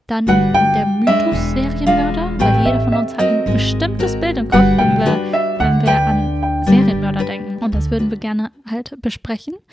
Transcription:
0.27 0.51 G1 medium
0.27 1.07 G3 soft
0.27 0.80 D4 medium
0.27 0.80 F#4 medium
0.27 0.80 B4 medium
0.27 0.55 F#5 loud
0.53 0.78 G1 medium
0.53 1.09 G5 loud
1.07 1.82 G#3 medium
1.07 1.83 D4 medium
1.07 1.89 E5 loud
1.32 2.35 E1 loud
1.32 2.37 E3 medium
1.86 2.35 G#3 medium
1.86 2.35 D4 medium
1.86 2.36 F4 medium
1.86 2.41 F5 medium
2.39 2.64 A1 medium
2.39 3.43 A3 medium
2.39 3.15 C4 medium
2.39 3.15 G4 medium
2.39 3.16 B4 medium
2.39 2.65 G5 medium
2.65 2.91 A1 medium
2.65 2.91 E5 medium
2.92 2.98 E5 medium
3.19 3.95 C4 medium
3.19 3.95 F#4 medium
3.19 3.96 A#4 medium
3.19 4.22 D#5 medium
3.46 4.49 G#1 loud
3.46 4.50 G#3 medium
3.99 4.48 C4 soft
3.99 4.48 F#4 medium
3.99 4.49 A#4 medium
4.52 4.78 G1 medium
4.52 5.56 G3 medium
4.52 5.02 D4 soft
4.52 5.02 F#4 medium
4.52 5.02 B4 medium
4.52 4.80 F#5 loud
4.78 5.04 G1 medium
4.78 5.34 G5 loud
5.06 5.59 D4 medium
5.06 5.59 F#4 soft
5.06 5.59 B4 medium
5.33 5.60 E5 medium
5.60 6.62 D2 loud
5.60 6.64 D3 soft
5.60 5.87 F#5 medium
5.86 6.61 D4 medium
5.86 6.62 B4 medium
5.86 6.41 G5 loud
6.43 8.23 G5 medium
6.66 6.91 G1 medium
6.66 7.70 G3 medium
6.66 7.15 D4 soft
6.66 7.15 B4 medium
6.93 7.17 G1 medium
7.19 7.72 D4 medium
7.19 7.72 B4 medium
7.72 8.75 D2 medium
7.72 8.76 D3 medium
7.99 8.48 D4 medium
7.99 8.48 F#4 medium
7.99 8.48 B4 medium
8.53 8.75 D4 medium
8.53 8.75 F#4 medium
8.53 8.75 B4 medium

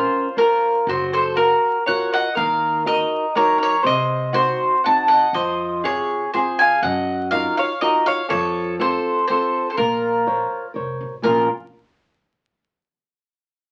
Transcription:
0.00 0.27 C#4 medium
0.00 0.34 F4 medium
0.00 0.27 A#4 soft
0.00 0.27 C5 soft
0.00 0.35 C5 medium
0.37 0.85 F4 medium
0.37 0.77 A#4 soft
0.37 0.89 A#4 medium
0.37 0.77 C5 soft
0.37 0.77 C#5 medium
0.87 1.51 F#1 medium
0.87 1.36 F#3 medium
0.87 1.11 F#4 medium
0.87 1.12 C5 medium
1.13 1.35 A4 medium
1.13 1.35 C5 medium
1.35 1.82 F#4 medium
1.35 1.77 F#4 soft
1.35 1.83 A#4 medium
1.35 1.77 A#4 medium
1.35 1.77 F5 medium
1.86 2.27 F4 soft
1.86 2.27 F#4 soft
1.86 2.27 A#4 medium
1.86 2.10 C#5 medium
1.86 2.11 F#5 medium
2.13 2.35 D#5 medium
2.13 2.35 F#5 medium
2.35 3.01 D#2 loud
2.35 2.84 D#3 medium
2.35 2.81 A#4 medium
2.35 2.82 F5 medium
2.85 3.25 D#4 soft
2.85 3.25 F#4 soft
2.85 3.32 A#4 medium
2.85 3.25 A#4 medium
2.85 3.32 D#5 medium
3.35 3.75 D#4 medium
3.35 3.74 F#4 soft
3.35 3.57 A#4 medium
3.35 3.75 A#4 medium
3.35 3.59 C#5 medium
3.58 3.81 A#4 medium
3.63 3.83 C#5 loud
3.83 4.49 C2 medium
3.83 4.32 C3 medium
3.83 4.29 C5 medium
3.83 4.31 D#5 medium
4.33 4.73 C4 soft
4.33 4.74 D#4 soft
4.33 4.80 F#4 medium
4.33 4.74 F#4 soft
4.33 4.80 C5 medium
4.84 5.25 C4 soft
4.84 5.25 D#4 soft
4.84 5.25 F#4 soft
4.84 5.08 F#5 medium
4.84 5.08 A5 medium
5.08 5.33 D#5 medium
5.08 5.34 F#5 medium
5.33 5.98 F2 medium
5.33 5.82 F3 medium
5.33 5.81 C5 medium
5.33 5.80 D#5 medium
5.84 6.23 C3 soft
5.84 6.23 F4 soft
5.84 6.30 G#4 medium
5.84 6.24 G#4 soft
5.84 6.30 C#5 medium
6.34 6.73 C4 soft
6.34 6.73 F4 soft
6.34 6.74 G#4 soft
6.34 6.58 G#4 medium
6.34 6.60 C5 medium
6.59 6.82 F5 medium
6.59 6.82 G#5 loud
6.82 7.46 F#2 loud
6.82 7.30 F#3 medium
6.82 7.29 D#5 medium
6.82 7.30 F#5 medium
7.31 7.71 D#4 soft
7.31 7.71 F4 soft
7.31 7.72 F#4 medium
7.31 7.55 A#4 medium
7.31 7.55 F5 medium
7.57 7.80 C#5 medium
7.57 7.81 F5 medium
7.81 8.20 D#4 soft
7.81 8.21 F4 soft
7.81 8.21 F#4 soft
7.81 8.04 A#4 medium
7.81 8.04 D#5 medium
8.06 8.28 C#5 medium
8.06 8.28 F5 medium
8.29 8.93 F2 loud
8.29 8.77 F3 medium
8.29 8.74 A4 medium
8.29 8.75 C#5 medium
8.79 9.18 C4 soft
8.79 9.18 F4 soft
8.79 9.24 A4 medium
8.79 9.18 A4 medium
8.79 9.25 C5 medium
9.28 9.68 C4 soft
9.28 9.68 F4 soft
9.28 9.68 A4 medium
9.28 9.66 C5 medium
9.70 9.76 A4 soft
9.70 9.76 C5 soft
9.77 10.41 A#1 medium
9.77 10.25 A#3 medium
9.77 10.71 F4 medium
9.77 10.71 A#4 medium
10.27 10.65 A#4 soft
10.27 10.65 C5 soft
10.27 10.65 C#5 medium
10.74 10.98 F1 medium
10.74 11.14 A#4 soft
10.74 11.14 C5 soft
10.74 11.14 C#5 soft
11.01 11.22 A1 medium
11.22 11.48 A#1 medium
11.22 11.46 A#2 soft
11.22 11.47 F3 soft
11.22 11.47 A#3 soft
11.22 11.48 C#4 soft
11.22 11.48 F4 medium
11.22 11.47 A#4 medium

